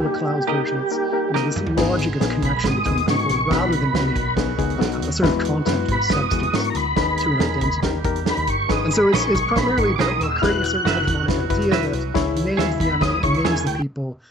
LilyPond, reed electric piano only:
\new Staff \with { instrumentName = "Reed electric piano" } { \time 4/4 \key gis \minor \tempo 4 = 139 <ais dis' g'>8 r8 <ais dis' ais'>8 r8 <ais dis' ais'>8 <ais dis' ais'>8 <ais dis' ais'>8 r8 | <b dis' gis'>8 r8 <b dis' gis'>8 r8 <b dis' fis'>8 <b dis' gis'>8 <b dis' fis'>8 r8 | <b dis' fis'>8 r8 <b dis' fis'>8 r8 <b dis' gis'>8 <b dis' gis'>8 <b dis' fis'>8 r8 | <gis b e' fis' b'>8 r8 <gis b e' fis' b'>8 r8 <gis b e' fis' b'>8 <gis b e' fis' gis'>8 <gis b e' fis' ais'>8 r8 |
<dis' gis' b'>8 r8 <dis' gis' ais'>8 r8 <dis' g' ais'>8 <dis' g' ais'>8 <dis' g' ais'>8 r8 | <dis' gis' b'>8 r8 <dis' gis' ais'>8 r8 <dis' gis' b'>8 <dis' gis' ais'>8 <dis' gis' ais'>8 r8 | <e' fis' b'>8 r8 <e' fis' ais'>8 r8 <e' fis' b'>8 <e' fis' b'>8 <e' fis' b'>8 r8 | <e' gis' cis''>8 r8 <e' gis' e''>8 r8 <e' gis' cis''>8 <e' gis' cis''>8 <e' gis' ais'>8 r8 | }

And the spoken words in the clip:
Laclau's version, it's you know this logic of connection between people rather than being uh, a sort of content or a substance to an identity. And so it's, it's primarily about, well, creating a certain hegemonic idea that names the enemy and names the people